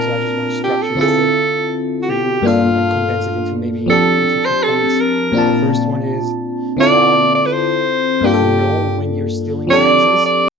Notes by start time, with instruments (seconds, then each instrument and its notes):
Already playing: fm electric piano A#2 C4 D4 F4 A5, alto saxophone A#4
0.64 alto saxophone G4
0.82 alto saxophone A4
0.95 fm electric piano D3 C4 E4
1.00 fm electric piano F4 G#4, alto saxophone A4
1.08 fm electric piano A4
2.02 alto saxophone F#4
2.10 alto saxophone G4
2.42 fm electric piano G2 A#3 D4
2.46 fm electric piano F4 A4, alto saxophone F4
3.86 fm electric piano F3 C4 D4, alto saxophone A4
3.91 fm electric piano G4 A5
4.45 alto saxophone C5
4.63 alto saxophone A4
5.00 alto saxophone A#4
5.32 fm electric piano A#2 C4 D4
5.37 fm electric piano F4 A5
6.77 fm electric piano D3 C4 E4, alto saxophone D5
6.81 fm electric piano F4 A4
7.35 alto saxophone D5
7.46 alto saxophone B4
7.53 alto saxophone C5
8.21 fm electric piano G2 A#3 D4
8.25 fm electric piano F4 G4, alto saxophone G4
8.34 fm electric piano A4
9.67 fm electric piano F3 C4 D4, alto saxophone D5
9.72 fm electric piano G4 A4
10.26 alto saxophone D5